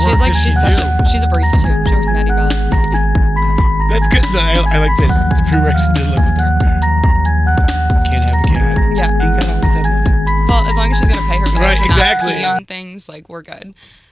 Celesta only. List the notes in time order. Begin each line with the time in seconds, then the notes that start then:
Already playing: A#5 A#6
0.13 A#5 A#6
0.34 G#5 G#6
0.56 F#5 F#6
0.77 F#5 F#6
1.42 A#5 A#6
1.64 G#5 G#6
1.86 A#5 A#6
2.07 G#5 G#6
2.29 F#5 F#6
2.72 A#5 A#6
2.93 G#5 G#6
3.36 B5 B6
3.58 B5 B6
3.80 A#5 A#6
4.01 G#5 G#6
4.23 B5 B6
4.66 G#5 G#6
4.88 B5 B6
5.09 F#5 F#6
5.30 G#5 G#6
5.52 F#5 F#6
5.74 F5 F6
6.17 G#5 G#6
6.38 F#5 F#6
6.82 A#5 A#6
7.04 A#5 A#6
7.25 G#5 G#6
7.46 F#5 F#6
7.68 F#5
8.33 A#5 A#6
8.55 G#5 G#6
8.77 A#5 A#6
8.98 G#5 G#6
9.19 F#5 F#6
9.63 A#5 A#6
9.84 G#5 G#6
10.27 B5 B6
10.49 B5 B6
10.70 A#5 A#6
10.92 G#5 G#6
11.13 B5 B6
11.56 G#5 G#6
11.79 B5 B6
12.00 F#5 F#6
12.21 G#5 G#6
12.43 F#5 F#6